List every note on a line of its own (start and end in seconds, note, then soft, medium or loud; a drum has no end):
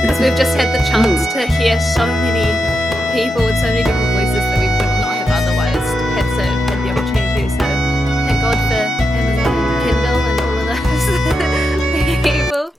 0.00 0.18 C#4 medium
0.00 0.10 D4 medium
0.00 0.18 F#4 medium
0.00 0.18 A4 medium
0.00 0.55 E5 loud
0.08 0.75 E2 loud
0.08 1.45 E3 medium
0.08 1.86 B3 medium
0.08 1.86 E4 medium
0.08 1.87 G#4 medium
0.08 1.87 B4 medium
0.08 cajon bass loud
0.32 0.78 D#4 medium
0.55 1.01 G#4 medium
0.55 1.46 F#5 loud
0.78 1.22 C#2 medium
0.78 1.26 D#4 medium
0.78 cajon bass medium
1.02 2.42 G#4 medium
1.02 cajon slap loud
1.26 2.00 D#4 medium
1.48 1.92 D#2 medium
1.48 3.38 B3 medium
1.48 3.35 E5 loud
1.48 cajon bass medium
1.95 3.34 E2 loud
1.95 3.95 E3 medium
1.95 3.75 B3 medium
1.95 3.76 E4 medium
1.95 3.76 G#4 medium
1.95 3.76 B4 medium
1.95 cajon bass loud
2.43 2.89 G#4 medium
2.43 cajon bass medium
2.68 cajon bass medium
2.91 3.95 G#4 medium
2.91 cajon slap loud
3.15 3.62 D#4 soft
3.38 3.82 A1 medium
3.38 4.36 B3 medium
3.38 3.88 E5 medium
3.38 cajon bass medium
3.62 4.10 D#4 medium
3.62 cajon bass medium
3.85 4.52 B1 loud
3.85 5.23 B2 medium
3.85 5.74 B2 medium
3.85 5.64 D#4 medium
3.85 5.65 F#4 medium
3.85 5.65 A4 medium
3.85 5.65 B4 medium
3.85 4.32 F#5 loud
3.85 cajon bass loud
4.10 4.56 D#4 medium
4.33 4.79 A4 medium
4.33 5.23 F#5 loud
4.56 5.00 G#1 medium
4.56 5.03 D#4 medium
4.56 cajon bass medium
4.80 6.21 A4 medium
4.80 cajon slap loud
5.04 5.51 D#4 medium
5.26 6.17 A1 medium
5.26 7.14 B3 medium
5.26 5.68 D#5 medium
5.26 cajon bass medium
5.52 5.98 D#4 medium
5.67 5.76 C#5 medium
5.74 7.70 B2 medium
5.74 7.51 D#3 medium
5.74 7.51 F#4 medium
5.74 7.51 A4 medium
5.74 7.14 B4 loud
5.74 7.52 B4 medium
5.74 cajon bass loud
5.99 6.45 D#4 medium
6.21 7.10 B1 medium
6.21 6.67 A4 medium
6.21 cajon bass medium
6.44 6.91 D#4 medium
6.44 cajon bass medium
6.68 7.70 A4 medium
6.68 cajon slap loud
6.92 7.37 D#4 medium
7.14 7.57 B1 medium
7.14 8.98 B3 medium
7.14 7.35 E5 medium
7.14 cajon bass medium
7.37 7.70 D#4 medium
7.37 cajon bass medium
7.60 8.25 C#2 loud
7.60 9.44 C#3 medium
7.60 8.95 C#3 medium
7.60 9.36 C#4 medium
7.60 9.36 E4 medium
7.60 9.36 G#4 medium
7.60 9.36 B4 medium
7.60 8.04 F#5 loud
7.60 cajon bass loud
7.84 8.28 E4 medium
8.07 8.51 B4 medium
8.07 9.01 F#5 loud
8.29 8.73 A1 medium
8.29 8.75 E4 medium
8.29 cajon bass medium
8.52 9.91 B4 medium
8.52 cajon slap loud
8.76 9.20 E4 medium
8.99 9.88 B1 medium
8.99 10.83 B3 medium
8.99 9.37 E5 medium
8.99 cajon bass medium
9.21 9.67 E4 medium
9.38 9.49 C#5 medium
9.45 11.31 C#3 medium
9.45 11.21 C#4 medium
9.45 11.22 E4 medium
9.45 11.22 G#4 medium
9.45 11.22 B4 medium
9.45 10.84 B4 medium
9.45 cajon bass medium
9.68 10.13 E4 medium
9.91 10.80 C#2 loud
9.91 10.36 B4 medium
10.14 10.59 E4 medium
10.14 cajon bass medium
10.38 11.40 B4 medium
10.38 cajon slap loud
10.61 11.06 E4 medium
10.84 11.28 B1 medium
10.84 11.40 B3 medium
10.84 11.34 B4 medium
10.84 cajon bass medium
11.08 11.40 E4 medium
11.08 cajon bass medium
11.29 11.97 D2 loud
11.29 12.51 D3 medium
11.29 12.51 D4 medium
11.29 12.51 F#4 medium
11.29 12.51 A4 medium
11.29 11.78 C#5 loud
11.29 cajon bass loud
11.54 11.99 F#4 medium
11.78 12.23 A4 medium
11.78 12.21 C#5 medium
12.00 12.44 B1 medium
12.00 12.46 F#4 medium
12.00 cajon bass medium
12.24 12.51 A4 medium
12.24 12.51 D5 loud
12.24 cajon slap loud
12.47 12.51 F#4 medium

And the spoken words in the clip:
because we've just had the chance to hear so many people with so many different voices that we would not have otherwise had so had the opportunity to. So thank God for Amazon and Kindle and all of those people.